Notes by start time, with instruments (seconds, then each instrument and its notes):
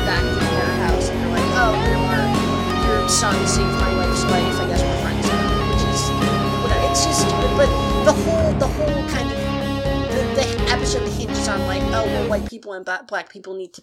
Already playing: picked electric bass B1, overdriven electric guitar B2 F#3 B3 D#4 F#4 B4, twelve-string acoustic guitar F#3 B3 D#4 B4, string machine F#3 B3 D#4 B4, lead electric guitar D#5 F#5
0.16 picked electric bass D#1, twelve-string acoustic guitar F#3 B3 D#4 B4, kick, open hi-hat
0.39 picked electric bass F1, twelve-string acoustic guitar B2 D#3 F#3 B3 D#4 B4, lead electric guitar C#5 G#5, snare, open hi-hat
0.64 picked electric bass F#1, overdriven electric guitar F#2 C#3 F#3 A#3 C#4 F#4, twelve-string acoustic guitar F#3 C#4 F#4 A#4, string machine A#3 C#4 F#4 C#5, open hi-hat
0.88 picked electric bass F#1, upright piano F#4 A#4 C#5, kick, crash
1.13 picked electric bass F#1, twelve-string acoustic guitar C#4 F#4 A#4, open hi-hat
1.37 picked electric bass F#1, twelve-string acoustic guitar F#3 C#4 F#4 A#4, lead electric guitar F#4 C#5, snare, open hi-hat
1.50 snare
1.61 picked electric bass F#1, twelve-string acoustic guitar C#4 F#4 A#4, kick, open hi-hat
1.74 lead electric guitar F#4 A#4
1.86 picked electric bass F#1, twelve-string acoustic guitar F#3 C#4 F#4 A#4, upright piano F#4 A#4 C#5, kick, open hi-hat
2.10 picked electric bass F#1, twelve-string acoustic guitar C#4 F#4 A#4, upright piano F#4 A#4 D#5, open hi-hat
2.17 lead electric guitar E4
2.22 lead electric guitar G#4
2.34 picked electric bass F#1, twelve-string acoustic guitar F#3 C#4 F#4 A#4, lead electric guitar F#4 C#5, snare, open hi-hat
2.58 overdriven electric guitar F#2 C#3 F#3 A#3 C#4 F#4, open hi-hat
2.70 lead electric guitar A#4 D#5
2.82 picked electric bass F#1, twelve-string acoustic guitar F#3 C#4 F#4 A#4, upright piano F#4 A#4 C#5, kick, open hi-hat
3.07 picked electric bass F#1, twelve-string acoustic guitar C#4 F#4 A#4, open hi-hat
3.30 picked electric bass F#1, twelve-string acoustic guitar F#3 C#4 F#4 A#4, lead electric guitar C#5 F5, snare, open hi-hat
3.44 snare
3.55 picked electric bass F#1, twelve-string acoustic guitar C#4 F#4 A#4, kick, open hi-hat
3.79 picked electric bass F#1, twelve-string acoustic guitar F#3 C#4 F#4 A#4, upright piano F#4 A#4 C#5, lead electric guitar C#5 F5, kick, open hi-hat
4.03 picked electric bass B1, twelve-string acoustic guitar C#4 F#4 A#4, upright piano F#4 A#4 C#5, kick, open hi-hat
4.28 picked electric bass F#1, twelve-string acoustic guitar F#3 C#4 F#4 A#4, lead electric guitar C#5 F#5, snare, open hi-hat
4.52 picked electric bass F#1, open hi-hat
4.75 picked electric bass C#1, overdriven electric guitar C#2 G#2 C#3 G#3 F4, twelve-string acoustic guitar C#3 G#3 C#4 F4 G#4, string machine G#3 C#4 F4 C#5, upright piano F4 G#4 C#5, kick, crash
5.00 picked electric bass C#1, twelve-string acoustic guitar C#4 F4 G#4, open hi-hat
5.24 picked electric bass C#1, twelve-string acoustic guitar C#3 G#3 C#4 F4 G#4, lead electric guitar G#4 D#5, snare, open hi-hat
5.37 snare
5.49 picked electric bass C#1, twelve-string acoustic guitar C#4 F4 G#4, kick, open hi-hat
5.61 lead electric guitar G#4 C#5
5.71 picked electric bass C#1, twelve-string acoustic guitar G#3 C#4 F4, upright piano F4 G#4 C#5, kick, open hi-hat
5.75 twelve-string acoustic guitar G#4
5.96 picked electric bass C#1, twelve-string acoustic guitar C#4 F4 G#4, upright piano F4 G#4 C#5, open hi-hat
6.21 picked electric bass C#1, twelve-string acoustic guitar C#3 G#3 C#4 F4 G#4, lead electric guitar G#4 D#5, snare, open hi-hat
6.43 lead electric guitar G#4 C#5, open hi-hat
6.68 picked electric bass C#1, overdriven electric guitar C#2 G#2 C#3 G#3 F4, twelve-string acoustic guitar C#3 G#3 C#4 F4 G#4, upright piano F4 G#4 C#5, kick, open hi-hat
6.93 picked electric bass C#1, twelve-string acoustic guitar C#4 F4 G#4, open hi-hat
7.17 picked electric bass C#1, twelve-string acoustic guitar C#3 G#3 C#4 F4 G#4, snare, open hi-hat
7.42 picked electric bass C#1, twelve-string acoustic guitar C#4 F4 G#4, kick, open hi-hat
7.66 picked electric bass C#1, twelve-string acoustic guitar G#3 C#4 F4 G#4, upright piano F4 G#4 C#5, kick, open hi-hat
7.90 picked electric bass F#1, twelve-string acoustic guitar C#4 F4 G#4, upright piano F4 G#4 C#5, kick, open hi-hat
8.14 picked electric bass C#1, twelve-string acoustic guitar C#3 G#3 C#4 F4 G#4, snare
8.39 picked electric bass C#1, mid tom
8.51 floor tom
8.61 picked electric bass C#1, overdriven electric guitar C#2 G#2 C#3, twelve-string acoustic guitar C#3 G#3 C#4 F4 G#4, kick, open hi-hat
8.87 overdriven electric guitar C#2 G#2, lead electric guitar D#4, kick, open hi-hat
9.12 picked electric bass C#1, overdriven electric guitar C#2 G#2, lead electric guitar C#4, open hi-hat
9.36 picked electric bass C#1, overdriven electric guitar C#2 G#2 C#3, open hi-hat
9.60 picked electric bass C#1, overdriven electric guitar C#2 G#2, twelve-string acoustic guitar C#3 G#3 C#4 F4 G#4, lead electric guitar C#4, open hi-hat
9.85 picked electric bass C#1, overdriven electric guitar C#2 G#2, lead electric guitar C#4, kick, open hi-hat
10.09 picked electric bass C#1, overdriven electric guitar C#2 G#2 C#3, twelve-string acoustic guitar G#3 C#4 F4 G#4, lead electric guitar A#3, open hi-hat
10.34 picked electric bass C#1, overdriven electric guitar C#2 G#2, open hi-hat
10.58 picked electric bass C#1, overdriven electric guitar C#2 G#2 C#3, twelve-string acoustic guitar C#3 G#3 C#4 F4 G#4, lead electric guitar G#3, kick, open hi-hat
10.82 picked electric bass C#1, overdriven electric guitar C#2 G#2, twelve-string acoustic guitar C#4 F4 G#4, kick, open hi-hat
11.07 picked electric bass C#1, overdriven electric guitar C#2 G#2, open hi-hat
11.29 picked electric bass C#1, overdriven electric guitar C#2 G#2 C#3, lead electric guitar C#4, open hi-hat
11.55 picked electric bass C#1, overdriven electric guitar C#2 G#2, twelve-string acoustic guitar C#3 G#3 C#4 F4 G#4, open hi-hat
11.80 picked electric bass C#1, overdriven electric guitar C#2 G#2, kick, open hi-hat
12.05 picked electric bass C#1, overdriven electric guitar C#2 G#2 C#3, open hi-hat
12.29 picked electric bass C#1, overdriven electric guitar C#2 G#2, open hi-hat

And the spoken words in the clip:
back to their house, and they're like, "Oh, you know, our your son saved my wife's life. I guess we're friends now." Which is it, whatever. It's just stupid, but the whole the whole kind of the the episode hinges on like, oh well, white people and black people need to